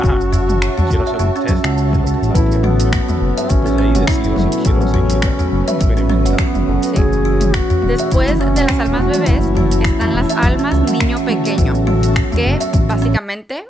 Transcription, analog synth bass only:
0, 0, Header, 1, 2, 480
1, 0, Start_track
1, 0, Tempo, 576923
1, 34, Time_signature, 4, 2, 24, 8
1, 10959, End_track
2, 0, Start_track
2, 0, Title_t, "Analog synth bass"
2, 0, Program_c, 0, 38
2, 31, Note_on_c, 0, 30, 99
2, 570, Note_off_c, 0, 30, 0
2, 750, Note_on_c, 0, 28, 93
2, 838, Note_off_c, 0, 28, 0
2, 989, Note_on_c, 0, 30, 81
2, 1077, Note_off_c, 0, 30, 0
2, 1230, Note_on_c, 0, 42, 81
2, 1318, Note_off_c, 0, 42, 0
2, 1363, Note_on_c, 0, 37, 104
2, 1601, Note_off_c, 0, 37, 0
2, 1606, Note_on_c, 0, 37, 89
2, 1675, Note_off_c, 0, 37, 0
2, 1708, Note_on_c, 0, 37, 90
2, 1797, Note_off_c, 0, 37, 0
2, 1842, Note_on_c, 0, 33, 80
2, 1913, Note_off_c, 0, 33, 0
2, 1954, Note_on_c, 0, 33, 103
2, 2491, Note_off_c, 0, 33, 0
2, 2670, Note_on_c, 0, 30, 92
2, 2758, Note_off_c, 0, 30, 0
2, 2913, Note_on_c, 0, 33, 85
2, 3285, Note_on_c, 0, 30, 92
2, 3297, Note_off_c, 0, 33, 0
2, 3354, Note_off_c, 0, 30, 0
2, 3526, Note_on_c, 0, 30, 85
2, 3595, Note_off_c, 0, 30, 0
2, 3631, Note_on_c, 0, 30, 95
2, 3718, Note_off_c, 0, 30, 0
2, 3872, Note_on_c, 0, 33, 92
2, 4410, Note_off_c, 0, 33, 0
2, 4591, Note_on_c, 0, 30, 96
2, 4678, Note_off_c, 0, 30, 0
2, 4832, Note_on_c, 0, 33, 89
2, 5207, Note_on_c, 0, 30, 95
2, 5220, Note_off_c, 0, 33, 0
2, 5275, Note_off_c, 0, 30, 0
2, 5445, Note_on_c, 0, 30, 85
2, 5514, Note_off_c, 0, 30, 0
2, 5552, Note_on_c, 0, 30, 92
2, 5639, Note_off_c, 0, 30, 0
2, 5794, Note_on_c, 0, 30, 100
2, 6331, Note_off_c, 0, 30, 0
2, 6516, Note_on_c, 0, 28, 88
2, 6601, Note_off_c, 0, 28, 0
2, 6753, Note_on_c, 0, 30, 88
2, 7128, Note_on_c, 0, 28, 97
2, 7141, Note_off_c, 0, 30, 0
2, 7196, Note_off_c, 0, 28, 0
2, 7365, Note_on_c, 0, 28, 91
2, 7435, Note_off_c, 0, 28, 0
2, 7467, Note_on_c, 0, 28, 97
2, 7556, Note_off_c, 0, 28, 0
2, 7714, Note_on_c, 0, 30, 102
2, 8251, Note_off_c, 0, 30, 0
2, 8433, Note_on_c, 0, 28, 93
2, 8520, Note_off_c, 0, 28, 0
2, 8671, Note_on_c, 0, 30, 85
2, 8758, Note_off_c, 0, 30, 0
2, 8915, Note_on_c, 0, 37, 100
2, 9000, Note_off_c, 0, 37, 0
2, 9634, Note_on_c, 0, 33, 96
2, 10171, Note_off_c, 0, 33, 0
2, 10358, Note_on_c, 0, 30, 94
2, 10442, Note_off_c, 0, 30, 0
2, 10595, Note_on_c, 0, 33, 86
2, 10959, Note_off_c, 0, 33, 0
2, 10959, End_track
0, 0, End_of_file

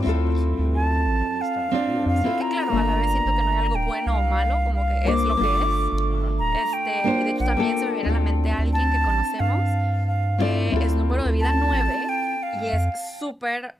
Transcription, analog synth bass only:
0, 0, Header, 1, 2, 480
1, 0, Start_track
1, 0, Tempo, 666667
1, 44, Time_signature, 4, 2, 24, 8
1, 9584, End_track
2, 0, Start_track
2, 0, Title_t, "Analog synth bass"
2, 0, Program_c, 0, 38
2, 47, Note_on_c, 0, 38, 103
2, 389, Note_off_c, 0, 38, 0
2, 424, Note_on_c, 0, 38, 94
2, 765, Note_on_c, 0, 33, 99
2, 776, Note_off_c, 0, 38, 0
2, 881, Note_off_c, 0, 33, 0
2, 1485, Note_on_c, 0, 41, 85
2, 1601, Note_off_c, 0, 41, 0
2, 1964, Note_on_c, 0, 31, 99
2, 2308, Note_off_c, 0, 31, 0
2, 2343, Note_on_c, 0, 31, 101
2, 2685, Note_on_c, 0, 26, 97
2, 2696, Note_off_c, 0, 31, 0
2, 2801, Note_off_c, 0, 26, 0
2, 2927, Note_on_c, 0, 36, 84
2, 3860, Note_off_c, 0, 36, 0
2, 3891, Note_on_c, 0, 31, 92
2, 4231, Note_off_c, 0, 31, 0
2, 4265, Note_on_c, 0, 31, 94
2, 4606, Note_on_c, 0, 26, 99
2, 4617, Note_off_c, 0, 31, 0
2, 4722, Note_off_c, 0, 26, 0
2, 5329, Note_on_c, 0, 34, 87
2, 5443, Note_off_c, 0, 34, 0
2, 5805, Note_on_c, 0, 38, 103
2, 6148, Note_off_c, 0, 38, 0
2, 6182, Note_on_c, 0, 38, 94
2, 6525, Note_on_c, 0, 33, 104
2, 6536, Note_off_c, 0, 38, 0
2, 6641, Note_off_c, 0, 33, 0
2, 6770, Note_on_c, 0, 43, 83
2, 7701, Note_off_c, 0, 43, 0
2, 7727, Note_on_c, 0, 38, 99
2, 8069, Note_off_c, 0, 38, 0
2, 8105, Note_on_c, 0, 38, 94
2, 8443, Note_on_c, 0, 33, 102
2, 8453, Note_off_c, 0, 38, 0
2, 8560, Note_off_c, 0, 33, 0
2, 9166, Note_on_c, 0, 41, 89
2, 9282, Note_off_c, 0, 41, 0
2, 9584, End_track
0, 0, End_of_file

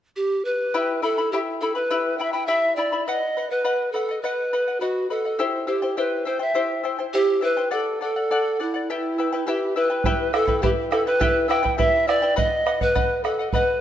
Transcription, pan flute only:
0, 0, Header, 1, 2, 480
1, 0, Start_track
1, 0, Key_signature, 1, "minor"
1, 0, Tempo, 581959
1, 594, Time_signature, 2, 2, 24, 8
1, 11384, End_track
2, 0, Start_track
2, 0, Title_t, "Pan flute"
2, 0, Program_c, 0, 75
2, 134, Note_on_c, 0, 67, 88
2, 370, Note_on_c, 0, 71, 79
2, 383, Note_off_c, 0, 67, 0
2, 843, Note_off_c, 0, 71, 0
2, 849, Note_on_c, 0, 69, 70
2, 1066, Note_off_c, 0, 69, 0
2, 1088, Note_on_c, 0, 67, 79
2, 1141, Note_off_c, 0, 67, 0
2, 1328, Note_on_c, 0, 69, 78
2, 1441, Note_on_c, 0, 71, 81
2, 1454, Note_off_c, 0, 69, 0
2, 1795, Note_off_c, 0, 71, 0
2, 1800, Note_on_c, 0, 79, 74
2, 1841, Note_on_c, 0, 76, 67
2, 1853, Note_off_c, 0, 79, 0
2, 1917, Note_on_c, 0, 79, 83
2, 1929, Note_off_c, 0, 76, 0
2, 2032, Note_on_c, 0, 76, 89
2, 2044, Note_off_c, 0, 79, 0
2, 2275, Note_on_c, 0, 74, 78
2, 2287, Note_off_c, 0, 76, 0
2, 2518, Note_off_c, 0, 74, 0
2, 2526, Note_on_c, 0, 75, 90
2, 2890, Note_on_c, 0, 71, 84
2, 2902, Note_off_c, 0, 75, 0
2, 3231, Note_off_c, 0, 71, 0
2, 3236, Note_on_c, 0, 69, 74
2, 3478, Note_on_c, 0, 71, 82
2, 3490, Note_off_c, 0, 69, 0
2, 3963, Note_on_c, 0, 66, 73
2, 3975, Note_off_c, 0, 71, 0
2, 4200, Note_off_c, 0, 66, 0
2, 4205, Note_on_c, 0, 69, 78
2, 4466, Note_off_c, 0, 69, 0
2, 4680, Note_on_c, 0, 67, 71
2, 4933, Note_on_c, 0, 71, 69
2, 4946, Note_off_c, 0, 67, 0
2, 5162, Note_off_c, 0, 71, 0
2, 5167, Note_on_c, 0, 72, 71
2, 5278, Note_off_c, 0, 72, 0
2, 5290, Note_on_c, 0, 76, 77
2, 5632, Note_off_c, 0, 76, 0
2, 5884, Note_on_c, 0, 67, 89
2, 6109, Note_off_c, 0, 67, 0
2, 6132, Note_on_c, 0, 71, 92
2, 6353, Note_off_c, 0, 71, 0
2, 6367, Note_on_c, 0, 69, 80
2, 6590, Note_off_c, 0, 69, 0
2, 6622, Note_on_c, 0, 69, 81
2, 7110, Note_on_c, 0, 64, 69
2, 7123, Note_off_c, 0, 69, 0
2, 7804, Note_off_c, 0, 64, 0
2, 7809, Note_on_c, 0, 67, 79
2, 8031, Note_off_c, 0, 67, 0
2, 8055, Note_on_c, 0, 71, 75
2, 8533, Note_on_c, 0, 69, 86
2, 8545, Note_off_c, 0, 71, 0
2, 8761, Note_off_c, 0, 69, 0
2, 8766, Note_on_c, 0, 67, 83
2, 8820, Note_off_c, 0, 67, 0
2, 9004, Note_on_c, 0, 69, 87
2, 9115, Note_off_c, 0, 69, 0
2, 9125, Note_on_c, 0, 71, 96
2, 9458, Note_off_c, 0, 71, 0
2, 9479, Note_on_c, 0, 79, 88
2, 9716, Note_on_c, 0, 76, 93
2, 9729, Note_off_c, 0, 79, 0
2, 9966, Note_on_c, 0, 74, 88
2, 9978, Note_off_c, 0, 76, 0
2, 10201, Note_on_c, 0, 75, 98
2, 10213, Note_off_c, 0, 74, 0
2, 10575, Note_on_c, 0, 71, 89
2, 10587, Note_off_c, 0, 75, 0
2, 10915, Note_off_c, 0, 71, 0
2, 10920, Note_on_c, 0, 69, 71
2, 11140, Note_off_c, 0, 69, 0
2, 11151, Note_on_c, 0, 71, 84
2, 11375, Note_off_c, 0, 71, 0
2, 11384, End_track
0, 0, End_of_file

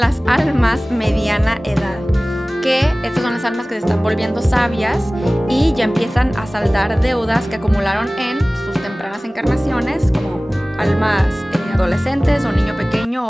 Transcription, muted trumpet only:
0, 0, Header, 1, 2, 480
1, 0, Start_track
1, 0, Key_signature, -1, "minor"
1, 0, Tempo, 697674
1, 736, Time_signature, 4, 2, 24, 8
1, 8978, End_track
2, 0, Start_track
2, 0, Title_t, "Muted trumpet"
2, 0, Program_c, 0, 59
2, 1473, Note_on_c, 0, 65, 88
2, 1714, Note_on_c, 0, 67, 103
2, 1725, Note_off_c, 0, 65, 0
2, 1951, Note_on_c, 0, 69, 95
2, 1961, Note_off_c, 0, 67, 0
2, 2192, Note_on_c, 0, 62, 87
2, 2203, Note_off_c, 0, 69, 0
2, 2577, Note_off_c, 0, 62, 0
2, 5311, Note_on_c, 0, 67, 96
2, 5550, Note_on_c, 0, 69, 114
2, 5560, Note_off_c, 0, 67, 0
2, 5786, Note_on_c, 0, 70, 97
2, 5797, Note_off_c, 0, 69, 0
2, 6017, Note_off_c, 0, 70, 0
2, 6022, Note_on_c, 0, 63, 80
2, 6384, Note_off_c, 0, 63, 0
2, 7240, Note_on_c, 0, 67, 83
2, 7479, Note_on_c, 0, 68, 99
2, 7489, Note_off_c, 0, 67, 0
2, 7955, Note_on_c, 0, 65, 86
2, 7966, Note_off_c, 0, 68, 0
2, 8186, Note_off_c, 0, 65, 0
2, 8189, Note_on_c, 0, 65, 79
2, 8294, Note_off_c, 0, 65, 0
2, 8432, Note_on_c, 0, 69, 100
2, 8905, Note_on_c, 0, 70, 100
2, 8916, Note_off_c, 0, 69, 0
2, 8978, Note_off_c, 0, 70, 0
2, 8978, End_track
0, 0, End_of_file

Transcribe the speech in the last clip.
las almas mediana edad, que estas son las almas que se están volviendo sabias y ya empiezan a saldar deudas que acumularon en sus tempranas encarnaciones, como almas eh, adolescentes o niño pequeño